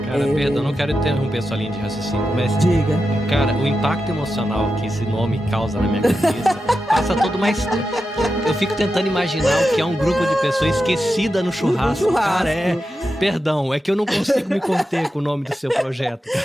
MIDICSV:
0, 0, Header, 1, 11, 480
1, 0, Start_track
1, 0, Tempo, 606061
1, 719, Time_signature, 4, 2, 24, 8
1, 10580, End_track
2, 0, Start_track
2, 0, Title_t, "Violin section"
2, 0, Program_c, 0, 48
2, 0, Note_on_c, 0, 83, 48
2, 0, Note_on_c, 0, 85, 49
2, 444, Note_off_c, 0, 83, 0
2, 444, Note_off_c, 0, 85, 0
2, 4568, Note_on_c, 0, 89, 55
2, 4578, Note_on_c, 0, 87, 60
2, 5530, Note_on_c, 0, 90, 52
2, 7652, Note_off_c, 0, 89, 0
2, 8133, Note_off_c, 0, 90, 0
2, 8137, Note_off_c, 0, 87, 0
2, 8411, Note_on_c, 0, 83, 37
2, 8887, Note_on_c, 0, 85, 34
2, 9375, Note_on_c, 0, 86, 29
2, 10580, Note_off_c, 0, 83, 0
2, 10580, Note_off_c, 0, 85, 0
2, 10580, Note_off_c, 0, 86, 0
2, 10580, End_track
3, 0, Start_track
3, 0, Title_t, "Violin section"
3, 0, Program_c, 1, 48
3, 0, Note_on_c, 1, 75, 68
3, 692, Note_off_c, 1, 75, 0
3, 723, Note_on_c, 1, 76, 71
3, 4529, Note_off_c, 1, 76, 0
3, 4566, Note_on_c, 1, 75, 73
3, 8371, Note_off_c, 1, 75, 0
3, 8400, Note_on_c, 1, 76, 51
3, 10580, Note_off_c, 1, 76, 0
3, 10580, End_track
4, 0, Start_track
4, 0, Title_t, "Violin section"
4, 0, Program_c, 2, 48
4, 0, Note_on_c, 2, 68, 72
4, 689, Note_off_c, 2, 68, 0
4, 718, Note_on_c, 2, 68, 69
4, 4527, Note_off_c, 2, 68, 0
4, 4556, Note_on_c, 2, 68, 72
4, 8366, Note_off_c, 2, 68, 0
4, 8393, Note_on_c, 2, 68, 50
4, 10580, Note_off_c, 2, 68, 0
4, 10580, End_track
5, 0, Start_track
5, 0, Title_t, "French horn section"
5, 0, Program_c, 3, 60
5, 723, Note_on_c, 3, 59, 66
5, 727, Note_on_c, 3, 64, 74
5, 889, Note_off_c, 3, 59, 0
5, 892, Note_off_c, 3, 64, 0
5, 1684, Note_on_c, 3, 59, 66
5, 1685, Note_on_c, 3, 64, 65
5, 1850, Note_off_c, 3, 59, 0
5, 1850, Note_off_c, 3, 64, 0
5, 2643, Note_on_c, 3, 59, 75
5, 2648, Note_on_c, 3, 64, 81
5, 2809, Note_off_c, 3, 59, 0
5, 2812, Note_off_c, 3, 64, 0
5, 3592, Note_on_c, 3, 59, 66
5, 3593, Note_on_c, 3, 64, 61
5, 3762, Note_off_c, 3, 59, 0
5, 3762, Note_off_c, 3, 64, 0
5, 4568, Note_on_c, 3, 59, 73
5, 4570, Note_on_c, 3, 63, 77
5, 4732, Note_off_c, 3, 59, 0
5, 4733, Note_off_c, 3, 63, 0
5, 5513, Note_on_c, 3, 59, 59
5, 5514, Note_on_c, 3, 63, 58
5, 5683, Note_off_c, 3, 59, 0
5, 5683, Note_off_c, 3, 63, 0
5, 6485, Note_on_c, 3, 59, 61
5, 6487, Note_on_c, 3, 63, 61
5, 6650, Note_off_c, 3, 59, 0
5, 6652, Note_off_c, 3, 63, 0
5, 7438, Note_on_c, 3, 63, 40
5, 7439, Note_on_c, 3, 59, 44
5, 7606, Note_off_c, 3, 59, 0
5, 7606, Note_off_c, 3, 63, 0
5, 8396, Note_on_c, 3, 59, 44
5, 8397, Note_on_c, 3, 64, 48
5, 8565, Note_off_c, 3, 59, 0
5, 8565, Note_off_c, 3, 64, 0
5, 9362, Note_on_c, 3, 64, 34
5, 9367, Note_on_c, 3, 59, 34
5, 9528, Note_off_c, 3, 64, 0
5, 9531, Note_off_c, 3, 59, 0
5, 10315, Note_on_c, 3, 64, 30
5, 10317, Note_on_c, 3, 59, 31
5, 10484, Note_off_c, 3, 64, 0
5, 10485, Note_off_c, 3, 59, 0
5, 10580, End_track
6, 0, Start_track
6, 0, Title_t, "Viola section"
6, 0, Program_c, 4, 48
6, 0, Note_on_c, 4, 59, 67
6, 691, Note_off_c, 4, 59, 0
6, 720, Note_on_c, 4, 59, 76
6, 4528, Note_off_c, 4, 59, 0
6, 4557, Note_on_c, 4, 59, 77
6, 4606, Note_off_c, 4, 59, 0
6, 4677, Note_on_c, 4, 58, 58
6, 4725, Note_off_c, 4, 58, 0
6, 4796, Note_on_c, 4, 59, 57
6, 4844, Note_off_c, 4, 59, 0
6, 4912, Note_on_c, 4, 56, 57
6, 4962, Note_off_c, 4, 56, 0
6, 5032, Note_on_c, 4, 59, 89
6, 5082, Note_off_c, 4, 59, 0
6, 5262, Note_on_c, 4, 59, 58
6, 5313, Note_off_c, 4, 59, 0
6, 5504, Note_on_c, 4, 59, 72
6, 5555, Note_off_c, 4, 59, 0
6, 5638, Note_on_c, 4, 58, 51
6, 5686, Note_off_c, 4, 58, 0
6, 5757, Note_on_c, 4, 59, 51
6, 5805, Note_off_c, 4, 59, 0
6, 5870, Note_on_c, 4, 56, 58
6, 5920, Note_off_c, 4, 56, 0
6, 5992, Note_on_c, 4, 59, 78
6, 6041, Note_off_c, 4, 59, 0
6, 6108, Note_on_c, 4, 58, 54
6, 6158, Note_off_c, 4, 58, 0
6, 6479, Note_on_c, 4, 59, 76
6, 6527, Note_off_c, 4, 59, 0
6, 6612, Note_on_c, 4, 58, 48
6, 6657, Note_off_c, 4, 58, 0
6, 6716, Note_on_c, 4, 59, 41
6, 6765, Note_off_c, 4, 59, 0
6, 6837, Note_on_c, 4, 56, 45
6, 6885, Note_off_c, 4, 56, 0
6, 6955, Note_on_c, 4, 59, 58
6, 7003, Note_off_c, 4, 59, 0
6, 7194, Note_on_c, 4, 59, 41
6, 7243, Note_off_c, 4, 59, 0
6, 7430, Note_on_c, 4, 59, 62
6, 7480, Note_off_c, 4, 59, 0
6, 7561, Note_on_c, 4, 58, 45
6, 7608, Note_off_c, 4, 58, 0
6, 7674, Note_on_c, 4, 59, 47
6, 7723, Note_off_c, 4, 59, 0
6, 7799, Note_on_c, 4, 56, 44
6, 7847, Note_off_c, 4, 56, 0
6, 7909, Note_on_c, 4, 59, 61
6, 7959, Note_off_c, 4, 59, 0
6, 8029, Note_on_c, 4, 58, 41
6, 8079, Note_off_c, 4, 58, 0
6, 8386, Note_on_c, 4, 59, 53
6, 8436, Note_off_c, 4, 59, 0
6, 8511, Note_on_c, 4, 58, 30
6, 8560, Note_off_c, 4, 58, 0
6, 8627, Note_on_c, 4, 59, 36
6, 8677, Note_off_c, 4, 59, 0
6, 8744, Note_on_c, 4, 56, 38
6, 8795, Note_off_c, 4, 56, 0
6, 8861, Note_on_c, 4, 59, 47
6, 8912, Note_off_c, 4, 59, 0
6, 9116, Note_on_c, 4, 59, 34
6, 9165, Note_off_c, 4, 59, 0
6, 9345, Note_on_c, 4, 59, 45
6, 9396, Note_off_c, 4, 59, 0
6, 9471, Note_on_c, 4, 58, 31
6, 9520, Note_off_c, 4, 58, 0
6, 9593, Note_on_c, 4, 59, 31
6, 9642, Note_off_c, 4, 59, 0
6, 9713, Note_on_c, 4, 56, 34
6, 9762, Note_off_c, 4, 56, 0
6, 9832, Note_on_c, 4, 59, 39
6, 9881, Note_off_c, 4, 59, 0
6, 9957, Note_on_c, 4, 58, 35
6, 10005, Note_off_c, 4, 58, 0
6, 10308, Note_on_c, 4, 59, 34
6, 10358, Note_off_c, 4, 59, 0
6, 10445, Note_on_c, 4, 58, 21
6, 10492, Note_off_c, 4, 58, 0
6, 10580, End_track
7, 0, Start_track
7, 0, Title_t, "Trombone section"
7, 0, Program_c, 5, 61
7, 721, Note_on_c, 5, 44, 63
7, 728, Note_on_c, 5, 56, 71
7, 888, Note_off_c, 5, 44, 0
7, 892, Note_off_c, 5, 56, 0
7, 1683, Note_on_c, 5, 44, 84
7, 1687, Note_on_c, 5, 56, 73
7, 1849, Note_off_c, 5, 44, 0
7, 1852, Note_off_c, 5, 56, 0
7, 2642, Note_on_c, 5, 56, 68
7, 2645, Note_on_c, 5, 44, 78
7, 2808, Note_off_c, 5, 56, 0
7, 2810, Note_off_c, 5, 44, 0
7, 3605, Note_on_c, 5, 56, 79
7, 3606, Note_on_c, 5, 44, 75
7, 3770, Note_off_c, 5, 56, 0
7, 3771, Note_off_c, 5, 44, 0
7, 4564, Note_on_c, 5, 56, 65
7, 4567, Note_on_c, 5, 44, 67
7, 4730, Note_off_c, 5, 56, 0
7, 4732, Note_off_c, 5, 44, 0
7, 5516, Note_on_c, 5, 56, 69
7, 5517, Note_on_c, 5, 44, 67
7, 5684, Note_off_c, 5, 56, 0
7, 5685, Note_off_c, 5, 44, 0
7, 6474, Note_on_c, 5, 44, 51
7, 6482, Note_on_c, 5, 56, 64
7, 6643, Note_off_c, 5, 44, 0
7, 6648, Note_off_c, 5, 56, 0
7, 7438, Note_on_c, 5, 56, 58
7, 7442, Note_on_c, 5, 44, 52
7, 7606, Note_off_c, 5, 56, 0
7, 7609, Note_off_c, 5, 44, 0
7, 8403, Note_on_c, 5, 56, 52
7, 8404, Note_on_c, 5, 44, 47
7, 8569, Note_off_c, 5, 56, 0
7, 8570, Note_off_c, 5, 44, 0
7, 9354, Note_on_c, 5, 56, 44
7, 9360, Note_on_c, 5, 44, 43
7, 9523, Note_off_c, 5, 56, 0
7, 9527, Note_off_c, 5, 44, 0
7, 10312, Note_on_c, 5, 44, 28
7, 10313, Note_on_c, 5, 56, 28
7, 10482, Note_off_c, 5, 44, 0
7, 10482, Note_off_c, 5, 56, 0
7, 10580, End_track
8, 0, Start_track
8, 0, Title_t, "Cello section"
8, 0, Program_c, 6, 48
8, 0, Note_on_c, 6, 44, 62
8, 689, Note_off_c, 6, 44, 0
8, 719, Note_on_c, 6, 44, 78
8, 4527, Note_off_c, 6, 44, 0
8, 4558, Note_on_c, 6, 44, 90
8, 4606, Note_off_c, 6, 44, 0
8, 4672, Note_on_c, 6, 44, 52
8, 4721, Note_off_c, 6, 44, 0
8, 4791, Note_on_c, 6, 44, 61
8, 4841, Note_off_c, 6, 44, 0
8, 4915, Note_on_c, 6, 44, 58
8, 4964, Note_off_c, 6, 44, 0
8, 5034, Note_on_c, 6, 44, 84
8, 5083, Note_off_c, 6, 44, 0
8, 5267, Note_on_c, 6, 44, 57
8, 5318, Note_off_c, 6, 44, 0
8, 5513, Note_on_c, 6, 44, 70
8, 5562, Note_off_c, 6, 44, 0
8, 5634, Note_on_c, 6, 44, 50
8, 5683, Note_off_c, 6, 44, 0
8, 5744, Note_on_c, 6, 44, 53
8, 5795, Note_off_c, 6, 44, 0
8, 5869, Note_on_c, 6, 44, 58
8, 5919, Note_off_c, 6, 44, 0
8, 5992, Note_on_c, 6, 44, 72
8, 6042, Note_off_c, 6, 44, 0
8, 6109, Note_on_c, 6, 44, 47
8, 6159, Note_off_c, 6, 44, 0
8, 6470, Note_on_c, 6, 44, 76
8, 6519, Note_off_c, 6, 44, 0
8, 6593, Note_on_c, 6, 44, 47
8, 6642, Note_off_c, 6, 44, 0
8, 6707, Note_on_c, 6, 44, 53
8, 6757, Note_off_c, 6, 44, 0
8, 6839, Note_on_c, 6, 44, 49
8, 6887, Note_off_c, 6, 44, 0
8, 6955, Note_on_c, 6, 44, 64
8, 7004, Note_off_c, 6, 44, 0
8, 7203, Note_on_c, 6, 44, 52
8, 7250, Note_off_c, 6, 44, 0
8, 7437, Note_on_c, 6, 44, 55
8, 7486, Note_off_c, 6, 44, 0
8, 7555, Note_on_c, 6, 44, 45
8, 7604, Note_off_c, 6, 44, 0
8, 7677, Note_on_c, 6, 44, 41
8, 7725, Note_off_c, 6, 44, 0
8, 7798, Note_on_c, 6, 44, 45
8, 7846, Note_off_c, 6, 44, 0
8, 7916, Note_on_c, 6, 44, 58
8, 7964, Note_off_c, 6, 44, 0
8, 8038, Note_on_c, 6, 44, 41
8, 8086, Note_off_c, 6, 44, 0
8, 8391, Note_on_c, 6, 44, 57
8, 8441, Note_off_c, 6, 44, 0
8, 8515, Note_on_c, 6, 44, 34
8, 8564, Note_off_c, 6, 44, 0
8, 8633, Note_on_c, 6, 44, 40
8, 8682, Note_off_c, 6, 44, 0
8, 8750, Note_on_c, 6, 44, 38
8, 8799, Note_off_c, 6, 44, 0
8, 8871, Note_on_c, 6, 44, 50
8, 8920, Note_off_c, 6, 44, 0
8, 9118, Note_on_c, 6, 44, 36
8, 9166, Note_off_c, 6, 44, 0
8, 9353, Note_on_c, 6, 44, 42
8, 9402, Note_off_c, 6, 44, 0
8, 9474, Note_on_c, 6, 44, 30
8, 9523, Note_off_c, 6, 44, 0
8, 9592, Note_on_c, 6, 44, 31
8, 9641, Note_off_c, 6, 44, 0
8, 9710, Note_on_c, 6, 44, 32
8, 9760, Note_off_c, 6, 44, 0
8, 9833, Note_on_c, 6, 44, 43
8, 9882, Note_off_c, 6, 44, 0
8, 9957, Note_on_c, 6, 44, 26
8, 10006, Note_off_c, 6, 44, 0
8, 10312, Note_on_c, 6, 44, 35
8, 10361, Note_off_c, 6, 44, 0
8, 10443, Note_on_c, 6, 44, 23
8, 10490, Note_off_c, 6, 44, 0
8, 10580, End_track
9, 0, Start_track
9, 0, Title_t, "Timpani"
9, 0, Program_c, 7, 47
9, 717, Note_on_c, 7, 44, 78
9, 1406, Note_off_c, 7, 44, 0
9, 4562, Note_on_c, 7, 44, 76
9, 5249, Note_off_c, 7, 44, 0
9, 8400, Note_on_c, 7, 44, 58
9, 9088, Note_off_c, 7, 44, 0
9, 10580, End_track
10, 0, Start_track
10, 0, Title_t, "Double bass section"
10, 0, Program_c, 8, 48
10, 0, Note_on_c, 8, 32, 66
10, 689, Note_off_c, 8, 32, 0
10, 723, Note_on_c, 8, 32, 77
10, 4529, Note_off_c, 8, 32, 0
10, 4565, Note_on_c, 8, 32, 80
10, 4612, Note_off_c, 8, 32, 0
10, 4805, Note_on_c, 8, 32, 61
10, 4851, Note_off_c, 8, 32, 0
10, 5043, Note_on_c, 8, 32, 75
10, 5090, Note_off_c, 8, 32, 0
10, 5277, Note_on_c, 8, 32, 59
10, 5325, Note_off_c, 8, 32, 0
10, 5512, Note_on_c, 8, 32, 74
10, 5561, Note_off_c, 8, 32, 0
10, 5761, Note_on_c, 8, 32, 54
10, 5808, Note_off_c, 8, 32, 0
10, 6000, Note_on_c, 8, 32, 66
10, 6048, Note_off_c, 8, 32, 0
10, 6474, Note_on_c, 8, 32, 67
10, 6523, Note_off_c, 8, 32, 0
10, 6722, Note_on_c, 8, 32, 46
10, 6770, Note_off_c, 8, 32, 0
10, 6958, Note_on_c, 8, 32, 62
10, 7006, Note_off_c, 8, 32, 0
10, 7201, Note_on_c, 8, 32, 52
10, 7248, Note_off_c, 8, 32, 0
10, 7441, Note_on_c, 8, 32, 62
10, 7488, Note_off_c, 8, 32, 0
10, 7681, Note_on_c, 8, 32, 42
10, 7729, Note_off_c, 8, 32, 0
10, 7914, Note_on_c, 8, 32, 54
10, 7963, Note_off_c, 8, 32, 0
10, 8397, Note_on_c, 8, 32, 54
10, 8446, Note_off_c, 8, 32, 0
10, 8641, Note_on_c, 8, 32, 34
10, 8689, Note_off_c, 8, 32, 0
10, 8879, Note_on_c, 8, 32, 45
10, 8927, Note_off_c, 8, 32, 0
10, 9114, Note_on_c, 8, 32, 40
10, 9163, Note_off_c, 8, 32, 0
10, 9353, Note_on_c, 8, 32, 51
10, 9402, Note_off_c, 8, 32, 0
10, 9591, Note_on_c, 8, 32, 28
10, 9641, Note_off_c, 8, 32, 0
10, 9833, Note_on_c, 8, 32, 35
10, 9882, Note_off_c, 8, 32, 0
10, 10317, Note_on_c, 8, 32, 35
10, 10366, Note_off_c, 8, 32, 0
10, 10551, Note_on_c, 8, 32, 23
10, 10580, Note_off_c, 8, 32, 0
10, 10580, End_track
11, 0, Start_track
11, 0, Title_t, "Taiko and cinematic ensemble drums"
11, 121, Note_on_c, 9, 45, 46
11, 200, Note_off_c, 9, 45, 0
11, 237, Note_on_c, 9, 41, 79
11, 316, Note_off_c, 9, 41, 0
11, 600, Note_on_c, 9, 45, 51
11, 680, Note_off_c, 9, 45, 0
11, 721, Note_on_c, 9, 41, 89
11, 800, Note_off_c, 9, 41, 0
11, 1441, Note_on_c, 9, 45, 52
11, 1521, Note_off_c, 9, 45, 0
11, 1683, Note_on_c, 9, 41, 83
11, 1762, Note_off_c, 9, 41, 0
11, 2044, Note_on_c, 9, 45, 48
11, 2124, Note_off_c, 9, 45, 0
11, 2160, Note_on_c, 9, 41, 86
11, 2239, Note_off_c, 9, 41, 0
11, 2526, Note_on_c, 9, 45, 52
11, 2605, Note_off_c, 9, 45, 0
11, 2642, Note_on_c, 9, 41, 94
11, 2721, Note_off_c, 9, 41, 0
11, 3367, Note_on_c, 9, 45, 54
11, 3446, Note_off_c, 9, 45, 0
11, 3607, Note_on_c, 9, 41, 92
11, 3686, Note_off_c, 9, 41, 0
11, 3968, Note_on_c, 9, 45, 39
11, 4048, Note_off_c, 9, 45, 0
11, 4088, Note_on_c, 9, 48, 86
11, 4167, Note_off_c, 9, 48, 0
11, 4209, Note_on_c, 9, 47, 77
11, 4288, Note_off_c, 9, 47, 0
11, 4326, Note_on_c, 9, 45, 81
11, 4405, Note_off_c, 9, 45, 0
11, 4440, Note_on_c, 9, 43, 90
11, 4519, Note_off_c, 9, 43, 0
11, 4564, Note_on_c, 9, 41, 94
11, 4643, Note_off_c, 9, 41, 0
11, 5522, Note_on_c, 9, 41, 86
11, 5601, Note_off_c, 9, 41, 0
11, 5998, Note_on_c, 9, 41, 75
11, 6077, Note_off_c, 9, 41, 0
11, 6481, Note_on_c, 9, 41, 82
11, 6560, Note_off_c, 9, 41, 0
11, 7440, Note_on_c, 9, 41, 74
11, 7519, Note_off_c, 9, 41, 0
11, 7921, Note_on_c, 9, 41, 72
11, 8000, Note_off_c, 9, 41, 0
11, 8395, Note_on_c, 9, 41, 75
11, 8475, Note_off_c, 9, 41, 0
11, 9357, Note_on_c, 9, 41, 66
11, 9436, Note_off_c, 9, 41, 0
11, 9837, Note_on_c, 9, 41, 58
11, 9916, Note_off_c, 9, 41, 0
11, 10317, Note_on_c, 9, 41, 70
11, 10396, Note_off_c, 9, 41, 0
11, 10580, End_track
0, 0, End_of_file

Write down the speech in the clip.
Cara, é... perdão, não quero interromper a sua linha de raciocínio, mas. Diga. Cara, o impacto emocional que esse nome causa na minha cabeça passa toda uma história. Eu fico tentando imaginar o que é um grupo de pessoas esquecida no churrasco. No churrasco. Cara, é. Perdão, é que eu não consigo me conter com o nome do seu projeto.